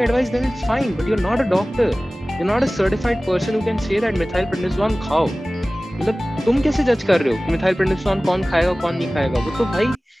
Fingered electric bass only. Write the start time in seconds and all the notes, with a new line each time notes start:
0.07 A#1
0.35 A#1
0.62 A#1
0.90 A1
1.18 A#1
1.47 G2
1.74 G1
1.92 F1
2.20 F1
2.48 F1
2.76 D2
3.04 F1
3.32 D2
3.61 F2
3.78 F1
4.07 F1
4.34 F1
4.62 D2
4.90 F1
5.18 D2
5.46 F2
5.64 A1
5.91 A1
6.19 A1
6.48 G1
6.75 A1
7.03 G2
7.31 A1
7.50 D2
7.78 D2
8.05 D2
8.34 C2
8.62 D2
8.90 C3
9.17 E2
9.36 A1
9.46 A1
9.83 A1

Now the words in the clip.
advice then it's fine but you're not a doctor you're not a certified person who can say that methylprednisolone खाओ मतलब तुम कैसे जज कर रहे हो कि methyl कौन खाएगा कौन नहीं खाएगा वो तो भाई